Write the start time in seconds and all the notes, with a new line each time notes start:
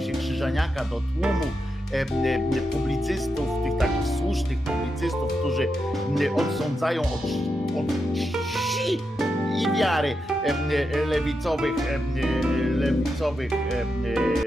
Already playing: G2 C4 E4
0.12 D2, snare, hi-hat pedal, ride
0.58 kick, ride
0.77 C2, ride
1.23 A#3 E4 A4, ride
1.41 G1, hi-hat pedal, ride
1.87 ride
2.07 F1 G4, ride
2.11 E4
2.52 snare, ride
2.71 A#1, hi-hat pedal, ride
3.17 E4 G4, ride
3.36 A1 F4 A4, ride
3.80 F3 A3 D4 E4 F4 G4, kick, crash
4.01 C2, hi-hat pedal
4.45 ride
4.65 D2 D3 A3 C4 F4, ride
4.69 F4 A4
5.03 B4
5.09 A4 C5, ride
5.29 F2, hi-hat pedal, ride
5.74 ride
5.79 G4 B4
5.93 G2, snare
6.15 snare
6.37 F3 B3 E4, snare
6.58 B2, snare, hi-hat pedal
7.04 kick, crash
7.22 G2 F3 A3 B3 D4 G4
7.68 ride
7.87 F2, snare, hi-hat pedal, ride
8.34 A#4, ride
8.53 A2 B4, ride
8.99 ride
9.18 G2 F3 A3 B3 D4 G4 A4, snare, hi-hat pedal, ride
9.64 G4, ride
9.82 F2 G#4, ride
10.28 F2 G4, ride
10.47 D#2 F4, snare, hi-hat pedal, ride
10.93 D#4, ride
11.13 A#1 D4, ride
11.57 A#1 E4, ride
11.77 B1 F4, snare, hi-hat pedal, ride
12.22 E3 G3 B3 C4 D4 D#4, ride
12.40 C2 E4, ride
12.86 ride
13.05 D2, snare, hi-hat pedal, ride
13.50 G3 G4, ride
13.70 B1, ride
14.15 B1 E3 G3 B3 C4 D4 B4, ride
14.34 C2, snare, hi-hat pedal, ride